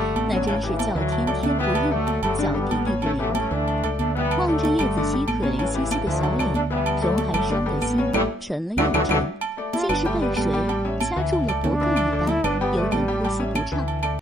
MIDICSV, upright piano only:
0, 0, Header, 1, 2, 480
1, 0, Start_track
1, 0, Key_signature, 2, "major"
1, 0, Tempo, 318979
1, 716, Time_signature, 4, 2, 24, 8
1, 21359, End_track
2, 0, Start_track
2, 0, Title_t, "Upright piano"
2, 0, Program_c, 0, 0
2, 0, Note_on_c, 0, 55, 68
2, 0, Note_on_c, 0, 67, 69
2, 12, Note_on_c, 0, 69, 75
2, 389, Note_off_c, 0, 67, 0
2, 390, Note_off_c, 0, 55, 0
2, 399, Note_off_c, 0, 69, 0
2, 486, Note_on_c, 0, 49, 77
2, 488, Note_on_c, 0, 61, 93
2, 498, Note_on_c, 0, 73, 82
2, 679, Note_off_c, 0, 49, 0
2, 680, Note_off_c, 0, 61, 0
2, 686, Note_off_c, 0, 73, 0
2, 719, Note_on_c, 0, 49, 79
2, 720, Note_on_c, 0, 61, 77
2, 734, Note_on_c, 0, 73, 78
2, 915, Note_off_c, 0, 49, 0
2, 915, Note_off_c, 0, 61, 0
2, 923, Note_off_c, 0, 73, 0
2, 951, Note_on_c, 0, 52, 77
2, 959, Note_on_c, 0, 67, 78
2, 961, Note_on_c, 0, 64, 80
2, 1348, Note_off_c, 0, 52, 0
2, 1352, Note_off_c, 0, 67, 0
2, 1353, Note_off_c, 0, 64, 0
2, 1430, Note_on_c, 0, 52, 81
2, 1444, Note_on_c, 0, 76, 87
2, 1446, Note_on_c, 0, 64, 88
2, 1827, Note_off_c, 0, 52, 0
2, 1836, Note_off_c, 0, 64, 0
2, 1836, Note_off_c, 0, 76, 0
2, 1917, Note_on_c, 0, 69, 66
2, 1921, Note_on_c, 0, 57, 76
2, 1927, Note_on_c, 0, 74, 70
2, 2312, Note_off_c, 0, 69, 0
2, 2314, Note_off_c, 0, 57, 0
2, 2318, Note_off_c, 0, 74, 0
2, 2386, Note_on_c, 0, 52, 87
2, 2394, Note_on_c, 0, 64, 86
2, 2404, Note_on_c, 0, 76, 94
2, 2786, Note_off_c, 0, 52, 0
2, 2790, Note_off_c, 0, 64, 0
2, 2797, Note_off_c, 0, 76, 0
2, 2874, Note_on_c, 0, 57, 82
2, 2882, Note_on_c, 0, 69, 76
2, 2883, Note_on_c, 0, 74, 75
2, 3271, Note_off_c, 0, 57, 0
2, 3276, Note_off_c, 0, 69, 0
2, 3276, Note_off_c, 0, 74, 0
2, 3369, Note_on_c, 0, 67, 73
2, 3370, Note_on_c, 0, 55, 79
2, 3376, Note_on_c, 0, 69, 75
2, 3563, Note_off_c, 0, 55, 0
2, 3563, Note_off_c, 0, 67, 0
2, 3567, Note_off_c, 0, 69, 0
2, 3588, Note_on_c, 0, 62, 92
2, 3590, Note_on_c, 0, 50, 84
2, 3594, Note_on_c, 0, 74, 88
2, 3791, Note_off_c, 0, 62, 0
2, 3792, Note_off_c, 0, 50, 0
2, 3794, Note_off_c, 0, 74, 0
2, 3826, Note_on_c, 0, 55, 74
2, 3828, Note_on_c, 0, 67, 75
2, 3829, Note_on_c, 0, 69, 78
2, 4227, Note_off_c, 0, 55, 0
2, 4228, Note_off_c, 0, 67, 0
2, 4229, Note_off_c, 0, 69, 0
2, 4303, Note_on_c, 0, 61, 90
2, 4309, Note_on_c, 0, 49, 89
2, 4312, Note_on_c, 0, 73, 79
2, 4509, Note_off_c, 0, 61, 0
2, 4512, Note_off_c, 0, 49, 0
2, 4514, Note_off_c, 0, 73, 0
2, 4538, Note_on_c, 0, 49, 72
2, 4547, Note_on_c, 0, 61, 84
2, 4551, Note_on_c, 0, 73, 80
2, 4746, Note_off_c, 0, 49, 0
2, 4751, Note_off_c, 0, 61, 0
2, 4753, Note_off_c, 0, 73, 0
2, 4800, Note_on_c, 0, 52, 82
2, 4811, Note_on_c, 0, 64, 76
2, 4813, Note_on_c, 0, 67, 81
2, 5196, Note_off_c, 0, 52, 0
2, 5203, Note_off_c, 0, 64, 0
2, 5204, Note_off_c, 0, 67, 0
2, 5275, Note_on_c, 0, 64, 89
2, 5281, Note_on_c, 0, 52, 80
2, 5285, Note_on_c, 0, 76, 83
2, 5674, Note_off_c, 0, 64, 0
2, 5677, Note_off_c, 0, 52, 0
2, 5679, Note_off_c, 0, 76, 0
2, 5773, Note_on_c, 0, 57, 72
2, 5782, Note_on_c, 0, 69, 74
2, 5783, Note_on_c, 0, 74, 77
2, 6165, Note_off_c, 0, 57, 0
2, 6170, Note_off_c, 0, 69, 0
2, 6171, Note_off_c, 0, 74, 0
2, 6266, Note_on_c, 0, 64, 76
2, 6270, Note_on_c, 0, 52, 86
2, 6271, Note_on_c, 0, 76, 85
2, 6653, Note_off_c, 0, 64, 0
2, 6655, Note_off_c, 0, 52, 0
2, 6656, Note_off_c, 0, 76, 0
2, 6736, Note_on_c, 0, 57, 82
2, 6743, Note_on_c, 0, 69, 80
2, 6745, Note_on_c, 0, 74, 76
2, 7127, Note_off_c, 0, 57, 0
2, 7131, Note_off_c, 0, 69, 0
2, 7133, Note_off_c, 0, 74, 0
2, 7216, Note_on_c, 0, 55, 74
2, 7222, Note_on_c, 0, 67, 68
2, 7224, Note_on_c, 0, 69, 72
2, 7410, Note_off_c, 0, 55, 0
2, 7414, Note_off_c, 0, 67, 0
2, 7416, Note_off_c, 0, 69, 0
2, 7477, Note_on_c, 0, 62, 83
2, 7484, Note_on_c, 0, 50, 90
2, 7486, Note_on_c, 0, 74, 94
2, 7663, Note_off_c, 0, 62, 0
2, 7667, Note_off_c, 0, 50, 0
2, 7668, Note_off_c, 0, 74, 0
2, 7714, Note_on_c, 0, 55, 67
2, 7719, Note_on_c, 0, 67, 73
2, 7728, Note_on_c, 0, 69, 72
2, 8099, Note_off_c, 0, 55, 0
2, 8102, Note_off_c, 0, 67, 0
2, 8107, Note_off_c, 0, 69, 0
2, 8158, Note_on_c, 0, 49, 83
2, 8165, Note_on_c, 0, 61, 89
2, 8172, Note_on_c, 0, 73, 87
2, 8360, Note_off_c, 0, 49, 0
2, 8365, Note_off_c, 0, 61, 0
2, 8369, Note_off_c, 0, 73, 0
2, 8400, Note_on_c, 0, 49, 86
2, 8410, Note_on_c, 0, 61, 80
2, 8412, Note_on_c, 0, 73, 81
2, 8602, Note_off_c, 0, 49, 0
2, 8608, Note_off_c, 0, 61, 0
2, 8609, Note_off_c, 0, 73, 0
2, 8640, Note_on_c, 0, 52, 86
2, 8653, Note_on_c, 0, 64, 79
2, 8659, Note_on_c, 0, 67, 81
2, 9039, Note_off_c, 0, 52, 0
2, 9047, Note_off_c, 0, 64, 0
2, 9050, Note_off_c, 0, 67, 0
2, 9132, Note_on_c, 0, 52, 86
2, 9135, Note_on_c, 0, 76, 91
2, 9140, Note_on_c, 0, 64, 79
2, 9526, Note_off_c, 0, 52, 0
2, 9528, Note_off_c, 0, 76, 0
2, 9531, Note_off_c, 0, 64, 0
2, 9616, Note_on_c, 0, 57, 66
2, 9624, Note_on_c, 0, 69, 71
2, 9626, Note_on_c, 0, 74, 73
2, 10008, Note_off_c, 0, 57, 0
2, 10014, Note_off_c, 0, 69, 0
2, 10014, Note_off_c, 0, 74, 0
2, 10089, Note_on_c, 0, 52, 89
2, 10091, Note_on_c, 0, 64, 83
2, 10099, Note_on_c, 0, 76, 87
2, 10485, Note_off_c, 0, 52, 0
2, 10486, Note_off_c, 0, 64, 0
2, 10491, Note_off_c, 0, 76, 0
2, 10563, Note_on_c, 0, 57, 80
2, 10569, Note_on_c, 0, 69, 83
2, 10571, Note_on_c, 0, 74, 75
2, 10961, Note_off_c, 0, 57, 0
2, 10964, Note_off_c, 0, 69, 0
2, 10966, Note_off_c, 0, 74, 0
2, 11043, Note_on_c, 0, 55, 78
2, 11043, Note_on_c, 0, 67, 71
2, 11056, Note_on_c, 0, 69, 72
2, 11244, Note_off_c, 0, 55, 0
2, 11244, Note_off_c, 0, 67, 0
2, 11252, Note_off_c, 0, 69, 0
2, 11281, Note_on_c, 0, 50, 80
2, 11282, Note_on_c, 0, 62, 88
2, 11291, Note_on_c, 0, 74, 87
2, 11483, Note_off_c, 0, 50, 0
2, 11484, Note_off_c, 0, 62, 0
2, 11489, Note_off_c, 0, 74, 0
2, 11525, Note_on_c, 0, 69, 78
2, 11526, Note_on_c, 0, 55, 74
2, 11527, Note_on_c, 0, 67, 81
2, 11922, Note_off_c, 0, 69, 0
2, 11923, Note_off_c, 0, 55, 0
2, 11923, Note_off_c, 0, 67, 0
2, 12004, Note_on_c, 0, 49, 90
2, 12011, Note_on_c, 0, 61, 89
2, 12021, Note_on_c, 0, 73, 90
2, 12205, Note_off_c, 0, 49, 0
2, 12209, Note_off_c, 0, 61, 0
2, 12215, Note_off_c, 0, 73, 0
2, 12243, Note_on_c, 0, 64, 88
2, 12249, Note_on_c, 0, 67, 82
2, 12254, Note_on_c, 0, 69, 86
2, 12401, Note_off_c, 0, 64, 0
2, 12404, Note_off_c, 0, 67, 0
2, 12407, Note_off_c, 0, 69, 0
2, 13215, Note_on_c, 0, 62, 103
2, 13215, Note_on_c, 0, 66, 100
2, 13218, Note_on_c, 0, 64, 98
2, 13368, Note_off_c, 0, 62, 0
2, 13368, Note_off_c, 0, 66, 0
2, 13369, Note_off_c, 0, 64, 0
2, 13456, Note_on_c, 0, 64, 92
2, 13458, Note_on_c, 0, 62, 87
2, 13465, Note_on_c, 0, 66, 91
2, 13609, Note_off_c, 0, 64, 0
2, 13610, Note_off_c, 0, 62, 0
2, 13613, Note_off_c, 0, 66, 0
2, 13680, Note_on_c, 0, 66, 92
2, 13685, Note_on_c, 0, 62, 93
2, 13687, Note_on_c, 0, 64, 93
2, 13838, Note_off_c, 0, 66, 0
2, 13842, Note_off_c, 0, 62, 0
2, 13843, Note_off_c, 0, 64, 0
2, 14404, Note_on_c, 0, 57, 73
2, 14414, Note_on_c, 0, 69, 72
2, 14418, Note_on_c, 0, 74, 81
2, 14800, Note_off_c, 0, 57, 0
2, 14806, Note_off_c, 0, 69, 0
2, 14808, Note_off_c, 0, 74, 0
2, 14881, Note_on_c, 0, 59, 82
2, 14886, Note_on_c, 0, 71, 80
2, 14890, Note_on_c, 0, 74, 82
2, 15082, Note_off_c, 0, 59, 0
2, 15085, Note_off_c, 0, 71, 0
2, 15087, Note_off_c, 0, 74, 0
2, 15133, Note_on_c, 0, 55, 95
2, 15134, Note_on_c, 0, 67, 95
2, 15141, Note_on_c, 0, 79, 91
2, 15329, Note_off_c, 0, 55, 0
2, 15329, Note_off_c, 0, 67, 0
2, 15333, Note_off_c, 0, 79, 0
2, 15374, Note_on_c, 0, 59, 77
2, 15377, Note_on_c, 0, 71, 76
2, 15385, Note_on_c, 0, 74, 70
2, 15766, Note_off_c, 0, 59, 0
2, 15767, Note_off_c, 0, 71, 0
2, 15772, Note_off_c, 0, 74, 0
2, 15848, Note_on_c, 0, 55, 89
2, 15852, Note_on_c, 0, 67, 86
2, 15856, Note_on_c, 0, 79, 94
2, 16045, Note_off_c, 0, 55, 0
2, 16048, Note_off_c, 0, 67, 0
2, 16050, Note_off_c, 0, 79, 0
2, 16080, Note_on_c, 0, 55, 80
2, 16093, Note_on_c, 0, 79, 75
2, 16095, Note_on_c, 0, 67, 71
2, 16280, Note_off_c, 0, 55, 0
2, 16288, Note_off_c, 0, 79, 0
2, 16289, Note_off_c, 0, 67, 0
2, 16322, Note_on_c, 0, 73, 83
2, 16323, Note_on_c, 0, 61, 77
2, 16331, Note_on_c, 0, 76, 86
2, 16717, Note_off_c, 0, 73, 0
2, 16718, Note_off_c, 0, 61, 0
2, 16723, Note_off_c, 0, 76, 0
2, 16798, Note_on_c, 0, 52, 93
2, 16799, Note_on_c, 0, 64, 87
2, 16803, Note_on_c, 0, 76, 84
2, 17195, Note_off_c, 0, 52, 0
2, 17196, Note_off_c, 0, 64, 0
2, 17198, Note_off_c, 0, 76, 0
2, 17281, Note_on_c, 0, 57, 73
2, 17285, Note_on_c, 0, 69, 72
2, 17286, Note_on_c, 0, 74, 71
2, 17676, Note_off_c, 0, 57, 0
2, 17679, Note_off_c, 0, 69, 0
2, 17679, Note_off_c, 0, 74, 0
2, 17768, Note_on_c, 0, 64, 87
2, 17773, Note_on_c, 0, 76, 83
2, 17774, Note_on_c, 0, 52, 85
2, 18160, Note_off_c, 0, 64, 0
2, 18162, Note_off_c, 0, 76, 0
2, 18164, Note_off_c, 0, 52, 0
2, 18244, Note_on_c, 0, 57, 76
2, 18247, Note_on_c, 0, 69, 83
2, 18254, Note_on_c, 0, 74, 80
2, 18637, Note_off_c, 0, 57, 0
2, 18638, Note_off_c, 0, 69, 0
2, 18643, Note_off_c, 0, 74, 0
2, 18728, Note_on_c, 0, 71, 78
2, 18729, Note_on_c, 0, 59, 77
2, 18745, Note_on_c, 0, 74, 79
2, 18923, Note_off_c, 0, 59, 0
2, 18923, Note_off_c, 0, 71, 0
2, 18932, Note_off_c, 0, 74, 0
2, 18976, Note_on_c, 0, 55, 91
2, 18976, Note_on_c, 0, 79, 90
2, 18979, Note_on_c, 0, 67, 94
2, 19167, Note_off_c, 0, 55, 0
2, 19167, Note_off_c, 0, 79, 0
2, 19169, Note_off_c, 0, 67, 0
2, 19215, Note_on_c, 0, 71, 70
2, 19219, Note_on_c, 0, 59, 73
2, 19222, Note_on_c, 0, 74, 80
2, 19603, Note_off_c, 0, 71, 0
2, 19605, Note_off_c, 0, 59, 0
2, 19606, Note_off_c, 0, 74, 0
2, 19681, Note_on_c, 0, 55, 85
2, 19686, Note_on_c, 0, 67, 91
2, 19686, Note_on_c, 0, 79, 88
2, 19878, Note_off_c, 0, 55, 0
2, 19880, Note_off_c, 0, 67, 0
2, 19880, Note_off_c, 0, 79, 0
2, 19924, Note_on_c, 0, 55, 80
2, 19935, Note_on_c, 0, 79, 72
2, 19936, Note_on_c, 0, 67, 79
2, 20119, Note_off_c, 0, 55, 0
2, 20126, Note_off_c, 0, 67, 0
2, 20126, Note_off_c, 0, 79, 0
2, 20155, Note_on_c, 0, 61, 81
2, 20159, Note_on_c, 0, 73, 78
2, 20164, Note_on_c, 0, 76, 84
2, 20550, Note_off_c, 0, 61, 0
2, 20552, Note_off_c, 0, 73, 0
2, 20555, Note_off_c, 0, 76, 0
2, 20643, Note_on_c, 0, 52, 85
2, 20651, Note_on_c, 0, 64, 85
2, 20651, Note_on_c, 0, 76, 81
2, 21034, Note_off_c, 0, 52, 0
2, 21038, Note_off_c, 0, 64, 0
2, 21039, Note_off_c, 0, 76, 0
2, 21115, Note_on_c, 0, 57, 74
2, 21116, Note_on_c, 0, 69, 66
2, 21127, Note_on_c, 0, 74, 66
2, 21359, Note_off_c, 0, 57, 0
2, 21359, Note_off_c, 0, 69, 0
2, 21359, Note_off_c, 0, 74, 0
2, 21359, End_track
0, 0, End_of_file